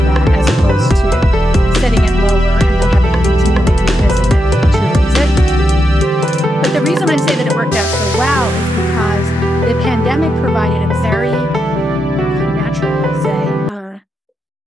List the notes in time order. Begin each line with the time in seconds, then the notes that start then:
Already playing: C2 D3 E3 G3 C4 D4 G4 B4 D5 G5 E6
0.05 D4
0.16 cross-stick
0.26 C2 D3 A4 C5, kick
0.48 C3 E3, snare
0.59 G2, kick
0.69 B4
0.80 C3
0.90 E1 E2 G4 E5 B5, kick, closed hi-hat
1.12 E2 B2 B4, closed hi-hat
1.22 E1, kick
1.33 E3 A4 D5
1.54 E1 G3 G4 C5, kick, closed hi-hat
1.75 B3, snare, closed hi-hat
1.97 E1 E2 F#4, kick, closed hi-hat
2.08 closed hi-hat
2.18 B2 G4
2.29 closed hi-hat
2.61 E1 E2 G4 B4, kick, closed hi-hat
2.81 F#1 B2 B4, closed hi-hat
2.93 B1, kick
3.03 E3 A4
3.14 cross-stick
3.24 G3 G4, closed hi-hat
3.46 B3, closed hi-hat
3.56 cross-stick
3.67 E1 E2 A4 B4, kick, closed hi-hat
3.78 closed hi-hat
3.88 B2, snare
3.99 G1, kick
4.09 B4 C5, closed hi-hat
4.17 closed hi-hat
4.24 closed hi-hat
4.31 C2 D3 G4 D5 G5 E6, kick, closed hi-hat
4.52 C3 E3 B4, closed hi-hat
4.63 G2, kick
4.73 G3 A4 E5
4.84 E3
4.95 C2 C4 G4 D5, kick, closed hi-hat
5.16 D4, snare, closed hi-hat
5.37 C2 D3 F#4, kick, closed hi-hat
5.48 closed hi-hat
5.59 E3 G4
5.69 closed hi-hat
6.01 D3 G4 C5, closed hi-hat
6.23 E3 B4, closed hi-hat
6.28 closed hi-hat
6.33 closed hi-hat
6.38 closed hi-hat
6.44 G3 A4 B4
6.65 C4 G4, snare, closed hi-hat
6.86 D4, closed hi-hat
6.97 cross-stick
7.07 D3 A4 C5, closed hi-hat
7.18 closed hi-hat
7.29 E3, snare
7.50 B4, closed hi-hat
7.71 E2 E3 G4 B4 E5, downlifter
7.93 B2 B4
8.14 E3 A4 D5
8.35 G3 G4 C5
8.57 B3
8.78 E2 F#4
8.99 B2 G4
9.42 E2 G4 B4
9.62 B2 B4
9.84 E3 A4
10.05 G3 G4
10.27 B3
10.48 E2 A4 B4
10.69 B2
10.90 B4 C5
11.12 C2 C3 D3 E4 G4 D5
11.33 E3 B4
11.54 G3 A4 E5
11.76 C4 G4 D5
11.97 D4
12.18 D3 F#4
12.39 E3 G4
12.82 D3 G4 C5
13.03 E3 B4
13.24 G3 A4 B4
13.46 C4 G4